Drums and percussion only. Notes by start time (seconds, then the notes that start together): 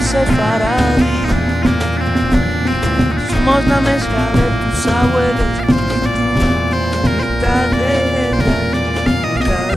0.30 concert bass drum, snare
0.80 snare
0.97 concert bass drum, snare
1.31 snare
1.48 snare
1.65 concert bass drum, snare
1.99 snare
2.15 snare
2.32 concert bass drum, snare
2.49 snare
2.65 snare
2.99 concert bass drum, snare
3.17 snare
3.33 snare
3.50 snare
3.67 concert bass drum, snare
4.01 snare
4.17 snare
4.34 concert bass drum, snare
4.68 snare
4.85 snare
5.02 concert bass drum, snare
5.19 snare
5.35 snare
5.52 snare
5.68 concert bass drum, snare
6.02 snare
6.36 concert bass drum, snare
6.70 snare
7.04 concert bass drum, snare
7.21 snare
7.38 snare
7.55 snare
7.72 concert bass drum, snare
7.88 snare
8.05 snare
8.22 snare
8.39 concert bass drum, snare
8.73 snare
9.06 concert bass drum, snare
9.40 snare